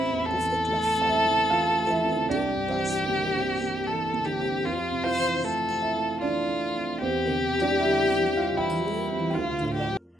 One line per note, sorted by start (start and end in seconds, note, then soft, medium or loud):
0.00 2.26 A1 medium
0.00 0.96 C4 medium
0.00 0.27 E4 medium
0.00 1.10 C5 medium
0.12 0.58 E2 soft
0.26 2.29 A4 loud
0.40 0.85 E3 soft
0.69 1.13 A3 medium
0.98 1.40 C4 medium
1.09 1.48 E4 medium
1.09 1.50 E5 loud
1.25 1.67 A3 soft
1.50 1.93 E3 soft
1.50 1.88 F4 medium
1.50 1.90 F5 loud
1.78 2.20 A3 soft
1.91 2.27 E4 medium
1.91 2.29 E5 loud
2.04 2.30 C4 medium
2.29 4.61 C2 medium
2.29 2.65 D4 medium
2.29 3.88 G4 medium
2.29 2.68 D5 medium
2.56 2.97 G2 soft
2.67 3.33 C4 medium
2.67 4.25 C5 medium
2.82 3.23 E3 soft
3.08 3.50 A#3 soft
3.35 3.77 C4 medium
3.61 4.03 A#3 soft
3.87 4.29 E3 soft
3.87 4.27 A4 medium
4.14 4.55 A#3 soft
4.25 4.67 G4 medium
4.40 4.65 C4 medium
4.65 6.97 F2 medium
4.65 5.05 F4 medium
4.92 5.34 C3 soft
5.03 5.79 F4 medium
5.03 5.46 C5 medium
5.03 5.82 F5 medium
5.18 5.60 E3 soft
5.44 5.85 A3 soft
5.44 6.20 A4 medium
5.71 6.11 C4 medium
5.82 6.19 E4 medium
5.82 6.21 E5 medium
5.97 6.38 A3 soft
6.20 6.64 E3 soft
6.20 6.98 D4 medium
6.20 6.99 F4 medium
6.20 7.01 D5 medium
6.49 6.91 A3 soft
6.76 7.01 C4 soft
7.00 9.32 E2 medium
7.00 7.57 C4 medium
7.00 8.59 G4 loud
7.00 7.60 C5 medium
7.29 7.70 C3 soft
7.55 7.96 E3 soft
7.61 7.79 D4 medium
7.61 7.80 D5 medium
7.80 8.22 G3 soft
7.80 8.35 E4 medium
7.80 8.38 E5 medium
8.06 8.48 C4 soft
8.32 8.74 G3 soft
8.37 8.56 F4 medium
8.37 8.57 F5 medium
8.57 9.00 E3 soft
8.57 9.35 E4 medium
8.57 9.25 G4 medium
8.57 9.28 G5 medium
8.85 9.26 G3 soft
9.11 9.36 C4 soft
9.30 9.73 F4 medium
9.30 9.36 G5 medium
9.35 9.97 D2 medium
9.35 9.97 F4 medium
9.35 9.97 F5 medium
9.62 9.97 A2 soft
9.74 9.97 G4 medium
9.89 9.97 F3 soft